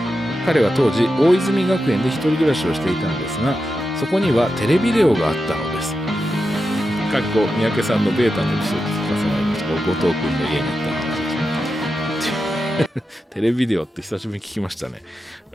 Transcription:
Already playing: overdriven electric guitar A#2 F3 A#3
0.07 lead electric guitar D#4 D#5
0.30 overdriven electric guitar C3 G3 C4
0.53 lead electric guitar C4 C5
0.77 lead electric guitar D4 D5
1.24 overdriven electric guitar C3 G3 C4, lead electric guitar A#3 A#4
1.47 lead electric guitar C4 C5
2.15 overdriven electric guitar D#3 A#3 D#4
2.87 lead electric guitar F4 F5
3.08 overdriven electric guitar D#3 A#3 D#4, lead electric guitar F4 F5
3.77 lead electric guitar D#4 D#5
4.22 overdriven electric guitar F2 C3 F3, lead electric guitar F4 F5
4.91 lead electric guitar A4 A5
5.15 overdriven electric guitar D#3 A#3 D#4, lead electric guitar G4 G5
6.08 overdriven electric guitar G#2 D#3 G#3, lead electric guitar F4 F5
6.31 overdriven electric guitar G#2 D#3 G#3, lead electric guitar D#4 D#5
6.54 overdriven electric guitar G#2 D#3 G#3, lead electric guitar C4 C5
6.77 overdriven electric guitar G#2 D#3 G#3, lead electric guitar D#4 D#5
6.99 overdriven electric guitar G#2 D#3 G#3, lead electric guitar D#4 D#5
7.23 overdriven electric guitar G#2 D#3 G#3
7.47 overdriven electric guitar G#2 D#3 G#3, lead electric guitar D#4 D#5
7.70 overdriven electric guitar G#2 D#3 G#3, lead electric guitar A#3 A#4
7.93 overdriven electric guitar G#2 D#3 G#3, lead electric guitar C4 C5
8.15 overdriven electric guitar G#2 D#3 G#3, lead electric guitar A#3 A#4
8.37 overdriven electric guitar G#2 D#3 G#3
8.60 overdriven electric guitar G#2 D#3 G#3, lead electric guitar G#3
8.65 lead electric guitar G#4
8.85 overdriven electric guitar G#2 D#3 G#3
9.08 overdriven electric guitar G#2 D#3 G#3
9.29 overdriven electric guitar G#2 D#3 G#3
9.53 overdriven electric guitar D#3 A#3 D#4
9.77 overdriven electric guitar D#3 A#3 D#4, lead electric guitar F4 F5
9.99 overdriven electric guitar D#3 A#3 D#4, lead electric guitar D#4 D#5
10.22 overdriven electric guitar D#3 A#3 D#4, lead electric guitar C5
10.26 lead electric guitar C4
10.45 overdriven electric guitar D#3 A#3 D#4, lead electric guitar D#4 D#5
10.67 overdriven electric guitar D#3 A#3 D#4, lead electric guitar D#4 D#5
10.91 overdriven electric guitar D#3 A#3 D#4
11.13 overdriven electric guitar D#3 A#3 D#4, lead electric guitar D#4 D#5
11.36 overdriven electric guitar D#3 A#3 D#4, lead electric guitar A#3 A#4
11.58 overdriven electric guitar D#3, lead electric guitar C4 C5
11.62 overdriven electric guitar A#3 D#4
11.82 overdriven electric guitar D#3 A#3 D#4, lead electric guitar A#3 A#4
12.07 overdriven electric guitar D#3 A#3 D#4
12.28 overdriven electric guitar D#3 A#3 D#4, lead electric guitar G3 G4
12.54 overdriven electric guitar D#3 A#3 D#4
12.77 overdriven electric guitar D#3 A#3 D#4

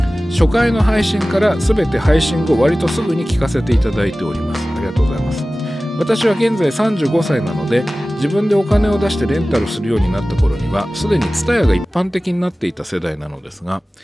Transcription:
Already playing: fretless electric bass F2, tine electric piano D#3 A#3 C4 D4 F4, lead electric guitar F4
0.18 closed hi-hat
0.37 tine electric piano D#3 G3 A3 D4 F4, kick, closed hi-hat
0.59 fretless electric bass C2, clap, closed hi-hat
0.79 lead electric guitar G4, kick, closed hi-hat
1.01 fretless electric bass F2, closed hi-hat
1.22 clap, closed hi-hat
1.43 closed hi-hat
1.63 kick, closed hi-hat
1.84 fretless electric bass C2, closed hi-hat
2.04 fretless electric bass D#2, tine electric piano D#3 G3 A#3 D4 F4, lead electric guitar G4, kick, closed hi-hat
2.26 closed hi-hat
2.46 lead electric guitar G4, closed hi-hat
2.68 closed hi-hat
2.89 clap, closed hi-hat
3.10 closed hi-hat
3.30 fretless electric bass A#1, kick
3.51 closed hi-hat
3.72 lead electric guitar C5, kick, closed hi-hat
3.93 fretless electric bass A#1, closed hi-hat
4.13 lead electric guitar D5, closed hi-hat
4.34 fretless electric bass D#2, closed hi-hat
4.54 lead electric guitar A#4, clap, closed hi-hat
4.76 closed hi-hat
4.96 tine electric piano D3 D#3 A#3 C4 F4, lead electric guitar C5, kick, closed hi-hat
5.18 fretless electric bass C2, closed hi-hat
5.38 lead electric guitar D#5, closed hi-hat
5.59 closed hi-hat
5.80 lead electric guitar D5, closed hi-hat
6.01 closed hi-hat
6.21 lead electric guitar A#4, clap, closed hi-hat
6.43 closed hi-hat
6.63 lead electric guitar D#5, closed hi-hat
6.85 closed hi-hat
7.04 tine electric piano D3 D#3 G3 A3 F4, closed hi-hat
7.26 clap, closed hi-hat
7.47 lead electric guitar G4, closed hi-hat
7.68 closed hi-hat
7.88 lead electric guitar G4, clap, closed hi-hat
8.10 closed hi-hat
8.30 closed hi-hat
8.51 closed hi-hat
8.71 fretless electric bass D#2, tine electric piano D#3 G3 A#3 D4 F4, lead electric guitar G4, kick, closed hi-hat
8.93 closed hi-hat
9.13 closed hi-hat
9.34 closed hi-hat
9.55 clap, closed hi-hat
9.76 closed hi-hat
9.97 fretless electric bass A#1, lead electric guitar A#4, kick
10.18 closed hi-hat
10.38 kick, closed hi-hat
10.59 fretless electric bass A#1, closed hi-hat
10.80 closed hi-hat
11.01 fretless electric bass D#2, closed hi-hat
11.22 clap, closed hi-hat
11.43 closed hi-hat
11.62 tine electric piano D#3 A#3 C4 D4 F4, lead electric guitar A4, kick, closed hi-hat

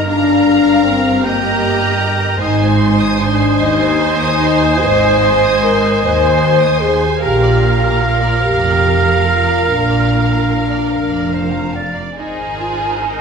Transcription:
Already playing: double bass section G1, cello section G2, clarinet A#4
0.06 french horn section D4, viola section A#4, violin section F5 A#5, cor anglais F5
0.83 french horn section C4
1.23 french horn section A#3, viola section G4, clarinet A#4, violin section D#5 A#5, cor anglais G5
2.39 double bass section G#1, cello section G#2, french horn section D#4, viola section C5, clarinet C5, cor anglais D#5, violin section D#5 G#5
2.61 violin section G#5
2.80 violin section C6
3.00 violin section D#6
3.19 french horn section D4, violin section C6
3.40 violin section G#5
3.59 cello section D#2, double bass section D#2, french horn section D#4, violin section D#5
3.81 violin section G#5
4.01 violin section C6
4.22 violin section D#6
4.44 violin section C6
4.63 violin section G#5
4.83 double bass section G#1, cello section G#2, french horn section C5, violin section D#5
5.04 violin section G#5
5.24 violin section C6
5.43 violin section D#6
5.62 french horn section A#4, violin section C6
5.85 violin section G#5
6.01 double bass section D#2, cello section D#2, french horn section C5, violin section D#5
6.25 violin section G#5
6.43 violin section C6
6.62 violin section D#6
6.80 french horn section G#4, violin section C6
7.00 violin section G#5
7.21 double bass section A#1, cello section A#2, french horn section G4, violin section A#4 F5, viola section A#4, clarinet A#4, cor anglais F5
7.41 violin section D5
7.63 violin section F5
7.83 violin section A#5
8.01 french horn section F4, violin section F5
8.21 violin section D5
8.40 double bass section F1, cello section F2, french horn section G4, violin section A#4
8.61 violin section D5
8.82 violin section F5
9.03 violin section A#5
9.23 french horn section F4, violin section F5
9.45 violin section D5
9.64 double bass section A#1, cello section A#2, french horn section D4, violin section A#4
9.88 violin section D5
10.09 violin section F5
10.30 violin section A#5
10.51 violin section F5
10.70 violin section D5
10.91 double bass section F1, cello section F2, clarinet A#4, violin section A#4
11.11 violin section D5
11.31 clarinet C5, violin section F5
11.52 violin section A#5
11.74 clarinet D5, violin section F5
11.95 violin section D5
12.15 double bass section G#1, viola section D#4 A#4, cello section D#4, violin section G#4 C5, flute G#5
12.58 cello section F4
13.01 cello section D#4

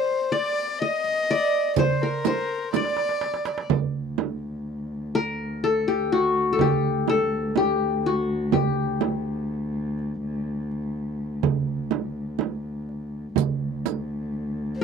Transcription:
Already playing: violin C5, qanun C5 D5
0.32 violin D5, qanun D5, riq, darbuka ka
0.79 violin D#5, qanun D#5
1.04 riq, darbuka ka
1.29 qanun D5, darbuka ka
1.76 violin C5, qanun C5, riq, frame drum, darbuka dum
2.01 violin A#4, qanun A#4, darbuka ka
2.25 qanun C5, riq, darbuka tek, frame drum
2.73 violin D5, qanun D5, riq, darbuka tek, frame drum
2.85 darbuka ka
2.97 darbuka tek
3.09 darbuka ka
3.21 darbuka tek
3.34 darbuka ka
3.45 riq, darbuka tek
3.58 darbuka ka
3.70 cello D2, darbuka dum, frame drum
4.18 darbuka tek, frame drum
5.15 qanun A#4, darbuka ka
5.64 qanun A4
5.87 qanun G4, darbuka ka
6.12 qanun F#4, darbuka ka
6.53 qanun A4
6.59 qanun G4, frame drum, darbuka dum
6.84 darbuka ka
7.08 qanun A4, darbuka tek, frame drum
7.56 qanun G4, darbuka tek, frame drum
8.06 qanun F#4, darbuka ka
8.52 qanun G4, frame drum, darbuka dum
9.01 darbuka tek, frame drum
9.99 darbuka ka
10.71 darbuka ka
11.43 frame drum, darbuka dum
11.67 darbuka ka
11.91 darbuka tek, frame drum
12.39 darbuka tek, frame drum
12.89 darbuka ka
13.36 cello D2, riq, frame drum, darbuka dum
13.86 riq, darbuka tek, frame drum
14.75 violin C5

